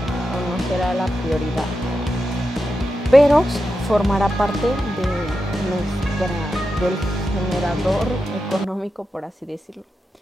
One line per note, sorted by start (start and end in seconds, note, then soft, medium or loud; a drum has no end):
0.06 0.47 B1 loud
0.06 0.57 B2 medium
0.06 0.34 F#3 medium
0.06 0.32 B3 medium
0.06 kick loud
0.06 crash medium
0.32 0.58 F#3 medium
0.32 0.59 B3 medium
0.32 crash medium
0.57 0.77 B1 loud
0.57 1.56 B2 medium
0.57 0.83 F#3 medium
0.57 0.81 B3 medium
0.57 snare loud
0.57 crash medium
0.82 1.56 F#3 medium
0.82 1.57 B3 medium
0.82 kick medium
0.82 crash medium
1.07 1.27 B1 loud
1.07 kick loud
1.07 crash medium
1.32 1.71 B1 medium
1.32 kick medium
1.32 crash medium
1.56 2.05 B2 medium
1.56 1.82 F#3 loud
1.56 1.80 B3 loud
1.56 snare loud
1.56 crash medium
1.81 2.01 B1 medium
1.81 2.06 F#3 soft
1.81 2.07 B3 medium
1.81 crash medium
2.06 2.46 B1 loud
2.06 2.54 B2 medium
2.06 2.32 F#3 medium
2.06 2.30 B3 loud
2.06 kick loud
2.06 crash medium
2.31 2.55 F#3 medium
2.31 2.56 B3 medium
2.31 crash medium
2.55 2.76 B1 loud
2.55 3.05 B2 medium
2.55 2.81 F#3 medium
2.55 2.79 B3 medium
2.55 snare loud
2.55 crash medium
2.80 3.54 F#3 medium
2.80 3.55 B3 medium
2.80 kick medium
2.80 crash medium
3.05 3.25 B1 medium
3.05 kick loud
3.05 crash medium
3.30 3.70 B1 medium
3.30 kick medium
3.30 crash medium
3.54 4.03 B2 loud
3.54 3.80 F#3 loud
3.54 3.78 B3 loud
3.54 snare loud
3.54 crash medium
3.79 3.99 B1 medium
3.79 4.04 F#3 medium
3.79 4.03 B3 medium
3.79 crash medium
4.03 4.44 G#1 loud
4.03 4.53 G#2 medium
4.03 4.30 D#3 loud
4.03 4.29 G#3 medium
4.03 kick loud
4.03 crash medium
4.29 4.53 D#3 medium
4.29 4.55 G#3 medium
4.29 5.05 G#4 medium
4.29 crash medium
4.53 4.74 G#1 medium
4.53 5.52 G#2 medium
4.53 4.79 D#3 medium
4.53 4.78 G#3 medium
4.53 snare loud
4.53 crash medium
4.78 5.52 D#3 medium
4.78 5.54 G#3 medium
4.78 kick medium
4.78 crash medium
5.04 5.24 G#1 loud
5.04 5.76 A#4 medium
5.04 kick loud
5.04 crash medium
5.28 5.68 G#1 medium
5.28 kick medium
5.28 snare soft
5.28 crash medium
5.52 6.01 G#2 loud
5.52 5.79 D#3 loud
5.52 5.77 G#3 loud
5.52 snare loud
5.52 crash medium
5.76 5.98 G#1 medium
5.76 6.01 D#3 medium
5.76 6.02 G#3 medium
5.76 6.07 G#4 medium
5.76 crash medium
6.01 6.42 G#1 loud
6.01 6.51 G#2 medium
6.01 6.28 D#3 medium
6.01 6.26 G#3 loud
6.01 kick loud
6.01 crash medium
6.06 6.55 C#5 medium
6.27 6.52 D#3 medium
6.27 6.53 G#3 medium
6.27 crash medium
6.52 6.72 G#1 medium
6.52 7.02 G#2 medium
6.52 6.77 D#3 medium
6.52 6.75 G#3 medium
6.52 6.79 D#5 loud
6.52 snare loud
6.52 crash medium
6.76 7.51 D#3 medium
6.76 7.52 G#3 medium
6.76 7.74 A#4 loud
6.76 kick medium
6.76 crash medium
7.02 7.22 G#1 medium
7.02 kick loud
7.02 crash medium
7.27 7.47 G#1 medium
7.27 kick medium
7.27 crash medium
7.51 7.74 A#1 medium
7.51 7.99 G#2 medium
7.51 7.76 D#3 loud
7.51 7.74 G#3 loud
7.51 snare loud
7.51 crash medium
7.76 7.99 G#1 medium
7.76 8.00 D#3 medium
7.76 7.99 G#3 medium
7.76 snare medium
7.90 snare medium
8.01 8.21 G#1 loud
8.01 8.50 G#2 medium
8.01 8.51 D#3 medium
8.01 8.52 G#3 medium
8.01 kick loud
8.01 ride medium
8.26 ride medium
8.51 8.64 G#2 medium
8.51 8.64 D#3 medium
8.51 8.64 G#3 medium
8.51 snare loud
8.51 ride medium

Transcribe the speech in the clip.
o no será la prioridad. Pero formará parte de nuestra, del generador económico, por así decirlo.